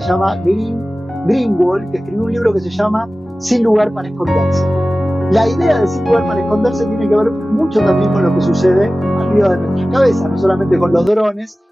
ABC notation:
X:1
M:4/4
L:1/16
Q:1/4=68
K:F#
V:1 name="Grand piano"
e4 f8- f2 z2 | [ca]6 [Af]2 [cg]8 | [Fd]6 [Fc]8 z2 |]
V:2 name="Grand piano" clef=bass
F,,2 C,2 C2 C,2 F,,2 F,2 C2 C,2 | [F,,,F,,] F, F C F C F C E,, G, C G C G, C G | [F,,,F,,] F, C A, F, C, F, A, C, F, C A, F, C, F, A, |]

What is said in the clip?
llama Green, Greenwald, que escribió un libro que se llama Sin lugar para esconderse. La idea de sin lugar para esconderse tiene que ver mucho también con lo que sucede arriba de nuestras cabezas, no solamente con los drones,